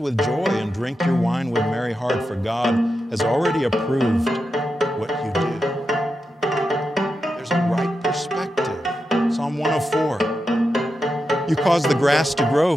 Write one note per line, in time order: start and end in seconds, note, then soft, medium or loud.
0.19 0.46 D3 medium
0.46 0.80 G3 medium
1.00 1.34 F3 medium
1.56 1.90 D3 medium
2.10 2.44 C3 medium
2.65 2.98 A#2 medium
3.20 3.53 D3 medium
3.45 3.72 A4 medium
3.73 3.99 A2 medium
3.73 4.06 D5 medium
4.01 4.27 A#2 medium
4.27 4.53 C3 medium
4.27 4.60 C5 medium
4.54 4.80 D3 medium
4.81 5.07 C#3 medium
4.81 5.15 A4 medium
5.09 5.35 D3 medium
5.35 5.61 E3 medium
5.35 5.69 G4 medium
5.62 5.88 C#3 medium
5.89 6.23 D3 medium
5.89 6.23 F4 medium
6.43 6.69 D3 medium
6.43 6.47 G4 medium
6.52 6.58 F4 medium
6.57 6.82 G4 medium
6.70 6.96 D3 medium
6.97 7.30 G3 medium
6.97 7.23 D4 medium
7.23 7.50 D#4 medium
7.51 7.84 F3 medium
7.51 7.77 F4 medium
7.78 8.04 G4 medium
8.05 8.38 D3 medium
8.05 8.31 F#4 medium
8.31 8.57 G4 medium
8.58 8.91 C3 medium
8.58 8.84 A4 medium
8.85 9.11 F#4 medium
9.11 9.45 A#2 medium
9.11 9.45 G4 medium
9.65 9.99 D3 medium
9.65 9.92 F4 medium
9.93 10.20 A4 medium
10.20 10.47 A2 medium
10.20 10.55 D5 medium
10.48 10.74 A#2 medium
10.75 11.02 C3 medium
10.75 11.09 C5 medium
11.02 11.29 D3 medium
11.30 11.56 C#3 medium
11.30 11.64 A4 medium
11.58 11.84 D3 medium
11.84 12.11 E3 medium
11.84 12.19 G4 medium
12.12 12.39 C#3 medium
12.38 12.64 D3 medium
12.38 12.64 F4 medium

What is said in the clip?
with joy and drink your wine with merry heart, for God has already approved what you do. There's a right perspective. Psalm 104 you cause the grass to grow